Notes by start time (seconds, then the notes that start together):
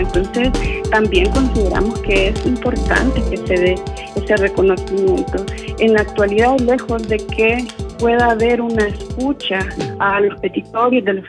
Already playing: A3 A4
0.04 G5
0.09 closed hi-hat
0.14 D#1 G4, finger snap, kick, closed hi-hat
0.24 G5, closed hi-hat
0.34 G3, closed hi-hat
0.44 D#1, kick, closed hi-hat
0.54 G4, snare, closed hi-hat
0.64 A#1 G4, finger snap, kick, closed hi-hat
0.75 G4
0.85 G4, kick, closed hi-hat
0.95 F4, closed hi-hat
1.05 kick, closed hi-hat
1.15 A#1 G4, closed hi-hat
1.25 G5, finger snap, closed hi-hat
1.32 snare, closed hi-hat
1.35 G4, kick, closed hi-hat
1.38 closed hi-hat
1.45 G5, closed hi-hat
1.55 G3, kick, closed hi-hat
1.60 closed hi-hat
1.65 closed hi-hat
1.70 closed hi-hat
1.75 D#1 G4, finger snap, kick, closed hi-hat
1.80 closed hi-hat
1.85 G4, closed hi-hat
1.90 closed hi-hat
1.95 G4, kick, closed hi-hat
2.05 D#1 G4
2.11 closed hi-hat
2.16 F4, snare, closed hi-hat
2.26 A#1, closed hi-hat
2.36 G4, finger snap, kick, closed hi-hat
2.38 finger snap
2.41 finger snap
2.43 G5, finger snap, kick, closed hi-hat
2.56 G4, closed hi-hat
2.66 G5, kick
2.76 A#1 G3, closed hi-hat
2.78 closed hi-hat
2.81 closed hi-hat
2.83 finger snap, kick, closed hi-hat
2.86 G4, closed hi-hat
2.89 closed hi-hat
2.91 closed hi-hat
2.93 snare, closed hi-hat
2.96 D5, closed hi-hat
2.99 closed hi-hat
3.06 C5, closed hi-hat
3.09 closed hi-hat
3.11 closed hi-hat
3.14 closed hi-hat
3.16 A#4, kick, closed hi-hat
3.19 closed hi-hat
3.21 closed hi-hat
3.24 closed hi-hat
3.26 F4, closed hi-hat
3.36 F4, closed hi-hat
3.46 kick, closed hi-hat
3.56 G4, closed hi-hat
3.66 G5, kick, closed hi-hat
3.77 G4, closed hi-hat
3.87 G5, finger snap, kick, closed hi-hat
3.97 B4, closed hi-hat
4.07 closed hi-hat
4.09 closed hi-hat
4.12 closed hi-hat
4.14 closed hi-hat
4.17 G4, kick, closed hi-hat
4.27 G4, closed hi-hat
4.37 G4, finger snap, kick, closed hi-hat
4.47 G4, closed hi-hat
4.57 F4, kick, closed hi-hat
4.77 G4, kick, closed hi-hat
4.87 G5, finger snap, closed hi-hat
4.97 G4, closed hi-hat
5.08 G5, kick, closed hi-hat
5.18 B4, closed hi-hat
5.28 kick, closed hi-hat
5.38 G4, closed hi-hat
5.48 G4, finger snap, kick, closed hi-hat
5.58 G4, closed hi-hat
5.68 G4, kick, closed hi-hat
5.78 F4, closed hi-hat
5.88 closed hi-hat
5.98 G4, finger snap, kick, closed hi-hat
6.08 G5, closed hi-hat
6.18 G4, kick, closed hi-hat
6.28 G5, closed hi-hat
6.38 B4, kick, closed hi-hat
6.42 closed hi-hat
6.45 closed hi-hat
6.48 closed hi-hat
6.58 G4, finger snap, kick, closed hi-hat
6.69 G4, closed hi-hat
6.79 G4, closed hi-hat
6.89 G4, kick, closed hi-hat
6.99 F4, closed hi-hat
7.04 finger snap
7.09 kick, closed hi-hat
7.19 G4, closed hi-hat
7.29 G5, kick, closed hi-hat
7.39 G4, closed hi-hat
7.49 G5, kick, closed hi-hat
7.52 closed hi-hat
7.56 closed hi-hat
7.59 B4, closed hi-hat
7.62 closed hi-hat
7.66 finger snap, closed hi-hat
7.69 closed hi-hat
7.79 G4, kick, closed hi-hat
7.89 closed hi-hat
7.99 G4, kick, closed hi-hat
8.10 G4
8.20 F4, finger snap, kick, closed hi-hat
8.30 closed hi-hat
8.40 G4, kick, closed hi-hat
8.50 G5, closed hi-hat
8.60 G4
8.70 G5, closed hi-hat
8.75 kick
8.80 B4, finger snap, closed hi-hat
8.90 kick, closed hi-hat
8.95 closed hi-hat
9.00 G4, closed hi-hat
9.05 closed hi-hat
9.10 kick, closed hi-hat
9.20 G4, closed hi-hat
9.30 G4
9.40 B4, finger snap, closed hi-hat
9.50 G3
9.60 G4, kick, closed hi-hat
9.71 G5, closed hi-hat
9.73 closed hi-hat
9.76 closed hi-hat
9.78 G4, snare, clap, closed hi-hat, floor tom